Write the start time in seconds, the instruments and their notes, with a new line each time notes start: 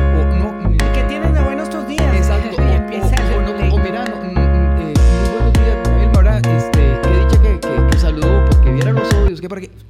Already playing: fm bass C#2, grand piano G#3 F4 C#5
0.65 fm bass G#1
0.80 grand piano G#3 F4 C#5, finger snap
1.24 fm bass C#2
1.39 grand piano G#3 F4 C#5
1.98 fm bass C#2, grand piano G#3 F4 C#5, finger snap
2.58 fm bass C#2, grand piano G#3 F4 D#5
3.03 fm bass G#1
3.17 grand piano G#3 F4 C#5, finger snap
3.62 fm bass C#2
3.77 grand piano G#3 F4 C#5
4.06 finger snap
4.36 fm bass C#2, grand piano G#3 F4 C#5
4.95 fm bass A#1, grand piano A#3 F4 C#5, kick, closed hi-hat, crash
5.25 closed hi-hat
5.40 fm bass A#1
5.55 grand piano A#3 F4 C#5, finger snap, kick, closed hi-hat
5.85 fm bass A#1, closed hi-hat
6.14 kick, closed hi-hat
6.29 fm bass A#2
6.44 grand piano A#3 F4 C#5, finger snap, closed hi-hat
6.73 fm bass A#2, grand piano A#3 F4 C#5, finger snap, kick, closed hi-hat
7.03 fm bass C2, grand piano A#3 E4 C5, closed hi-hat
7.33 kick, closed hi-hat
7.63 grand piano A#3 E4 C5, closed hi-hat
7.77 fm bass C2
7.92 finger snap, kick, closed hi-hat
8.22 fm bass C2, grand piano A#3 E4 C5, closed hi-hat
8.52 kick, closed hi-hat
8.67 fm bass C3
8.81 finger snap, closed hi-hat
8.96 grand piano A#3 E4 C5
9.11 fm bass C2, finger snap, kick, closed hi-hat